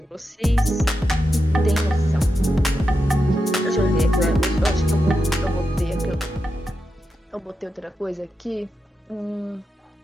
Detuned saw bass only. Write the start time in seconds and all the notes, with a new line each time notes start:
0.44 G#1
1.10 D#2
2.22 F#1
2.88 C#2
3.10 C#2
3.77 G#1
4.66 D#2
5.11 F#1
5.78 A1
6.44 E1
7.33 C#2